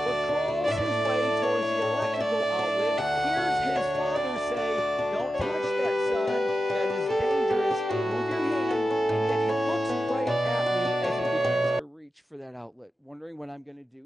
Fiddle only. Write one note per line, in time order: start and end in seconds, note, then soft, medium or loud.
0.00 0.46 D5 medium
0.64 0.73 D5 medium
0.71 0.79 E5 medium
0.77 1.43 D5 medium
1.42 2.15 C#5 medium
2.14 2.22 E5 medium
2.21 2.99 D5 medium
2.98 3.77 F#5 medium
3.76 4.16 C#5 medium
4.15 4.55 D5 medium
4.55 5.16 D5 medium
5.33 5.42 C#5 soft
5.40 6.26 B4 medium
6.26 7.06 B4 medium
7.08 7.51 A4 medium
7.49 7.91 G4 medium
7.90 8.71 F#4 medium
8.69 9.50 A4 medium
9.48 10.08 C#5 medium
10.27 11.05 D5 medium
11.03 11.13 C#5 medium
11.12 11.19 D5 medium
11.18 11.80 C#5 medium